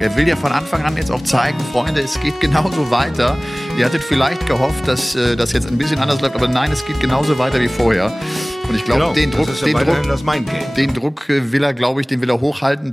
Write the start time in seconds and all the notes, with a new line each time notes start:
Already playing: E3 G#3 A#3 D#4 E4
0.04 ride
0.17 E3 G#3 A#3 D#4, muted slap bass stroke, kick, hi-hat pedal
0.32 F#2 D#4, ride
0.45 C#4, snare, hi-hat pedal, ride
0.60 muted slap bass stroke, snare, ride
0.73 C#2 E3 G#3 A#3 D#4, snare, hi-hat pedal
0.88 snare, ride
1.01 B1 D#3 F#3 A#3 C#4, kick, hi-hat pedal, ride
1.17 ride
1.30 C#4, muted slap bass stroke, hi-hat pedal
1.44 B2 D#4, ride
1.59 snare, hi-hat pedal, ride
1.72 muted slap bass stroke, ride
1.86 B1, hi-hat pedal
2.02 snare, ride
2.15 B2 F#4, kick, hi-hat pedal, ride
2.30 ride
2.42 D#3 F#3 A#3 C#4, muted slap bass stroke, kick, hi-hat pedal
2.56 B1, ride
2.72 F#4, snare, hi-hat pedal, ride
2.85 muted slap bass stroke, snare, ride
2.99 D#2 D#3 F#3 A#3 D#4, snare, hi-hat pedal
3.07 A#4
3.14 G#4, ride
3.28 E2 D3 F#3 G#3 C#4, kick, hi-hat pedal, ride
3.42 ride
3.56 muted slap bass stroke, hi-hat pedal
3.70 E3, ride
3.83 A#4, snare, hi-hat pedal, ride
3.99 muted slap bass stroke, ride
4.12 E2 F#4, hi-hat pedal
4.27 ride
4.41 E3, kick, hi-hat pedal, ride
4.56 ride
4.69 D3 F#3 G#3 C#4, muted slap bass stroke, kick, hi-hat pedal
4.83 E2, ride
4.98 snare, hi-hat pedal, ride
5.11 muted slap bass stroke, snare, ride
5.25 A#1 D3 F#3 G#3 E4, snare, hi-hat pedal
5.41 ride
5.53 A1 E3 G#3 B3 C#4, kick, hi-hat pedal, ride
5.68 ride
5.82 D#4, muted slap bass stroke, hi-hat pedal
5.96 A2 E4, snare, ride
6.11 snare, hi-hat pedal, ride
6.24 muted slap bass stroke, ride
6.38 A1, hi-hat pedal
6.53 ride
6.66 A2 G#4, kick, hi-hat pedal, ride
6.81 ride
6.94 E3 G#3 B3 C#4, muted slap bass stroke, kick, hi-hat pedal
7.09 A1, ride
7.23 G#4, snare, hi-hat pedal, ride
7.37 muted slap bass stroke, snare, ride
7.50 A1 E3 G#3 B3 C#4, snare, hi-hat pedal
7.66 A4, snare, ride
7.78 D#2 F#3 A3 C#4 D#4, kick, hi-hat pedal, ride
7.94 ride
8.07 E4, muted slap bass stroke, hi-hat pedal
8.21 D#3 F#4, ride
8.35 snare, hi-hat pedal, ride
8.49 muted slap bass stroke, ride
8.64 A#1, hi-hat pedal
8.78 snare, ride
8.91 G#1 F#3 A3 C4 D#4 A4, kick, hi-hat pedal, ride
9.06 ride
9.19 F#3 A3 C4 F#4, muted slap bass stroke, kick, hi-hat pedal
9.34 G#1, ride
9.47 A4, snare, hi-hat pedal, ride
9.62 muted slap bass stroke, snare, ride
9.76 D#2 F#3 A3 C4 F#4, hi-hat pedal
9.90 B4, snare, ride
10.04 C#2 E3 G#3 B3 D#4, kick, hi-hat pedal, ride
10.18 ride
10.32 D#4, muted slap bass stroke, hi-hat pedal
10.47 C#3 E4, snare, ride
10.60 snare, hi-hat pedal, ride
10.75 muted slap bass stroke, ride
10.88 C#2, hi-hat pedal